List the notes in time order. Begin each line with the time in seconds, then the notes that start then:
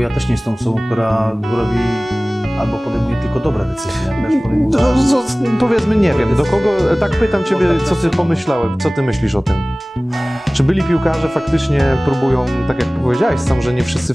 0.09 B1 G#4
0.60 B2
0.77 F#4
1.10 G#2
1.43 E4 F#4
1.60 B1
1.77 D4
2.11 G#2
2.44 B1 C#4 G#4
2.94 B1
3.12 D4 F#4
3.44 B1 E4
3.78 E4
3.94 B1
4.11 D4
4.45 B1
4.78 B1 F#4 A4, kick, closed hi-hat
5.12 closed hi-hat
5.28 B2
5.45 F#4 G#4, closed hi-hat
5.77 E2 A4, snare, closed hi-hat
6.12 E4, closed hi-hat
6.29 B1
6.43 D4 B4, closed hi-hat
6.79 D2, closed hi-hat
7.11 F#2 A4, kick, closed hi-hat
7.46 closed hi-hat
7.63 B1
7.79 F#4, closed hi-hat
8.12 F#2 F#4, snare, closed hi-hat
8.47 E4, closed hi-hat
8.63 F#2
8.80 D4, closed hi-hat
9.13 B1, closed hi-hat
9.46 B1 A4, kick, closed hi-hat
9.80 closed hi-hat
9.96 B2
10.13 F#4, closed hi-hat
10.47 C#2, snare, closed hi-hat
10.80 E4, closed hi-hat
10.97 B1
11.13 C#4, snare, closed hi-hat
11.47 C#2, closed hi-hat
11.79 E2 B3 A4, kick, closed hi-hat
12.13 closed hi-hat
12.30 B1
12.47 C#4 F#4, closed hi-hat
12.80 E2 C#4, snare, closed hi-hat
13.13 E4, closed hi-hat
13.30 E2
13.47 C#4, kick, snare, closed hi-hat
13.63 snare
13.79 E2, snare, closed hi-hat
13.96 snare